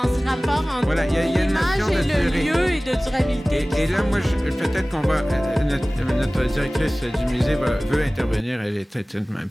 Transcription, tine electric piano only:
\new Staff \with { instrumentName = "Tine electric piano" } { \time 4/4 \key c \major \tempo 4 = 114 <e b c' g'>8. <e b c' g'>16 r8 <f c' d' g'>8 <f c' d' g'>8 r16 <f c' d' g'>16 r8 <f c' d' g'>8 | <f c' d' a'>8. <f c' d' a'>16 r4 <f c' d' a'>8 r16 <f c' d' a'>16 r8 <f c' d' a'>8 | <g c' e' b'>8. <g c' e' b'>16 r8 <g d' f' c''>8 <g d' f' c''>8 r16 <g d' f' c''>16 r8 <g d' f' c''>8 | <a d' f' c''>8. <a d' f' c''>16 r4 <a d' f' c''>8 r16 <a d' f' c''>16 r8 <a d' f' c''>8 | }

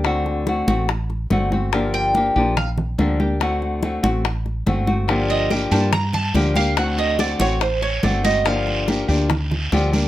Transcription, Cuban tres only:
\new Staff \with { instrumentName = "Cuban tres" } { \time 4/4 \key g \minor \tempo 4 = 143 r1 | r8 g''4. f''8 r4. | r1 | r8 ees''8 g''8 a''8 bes''8 a''8 g''8 f''8 |
fis''8 ees''8 d''8 cis''8 c''8 cis''8 d''8 ees''8 | f''2. r4 | }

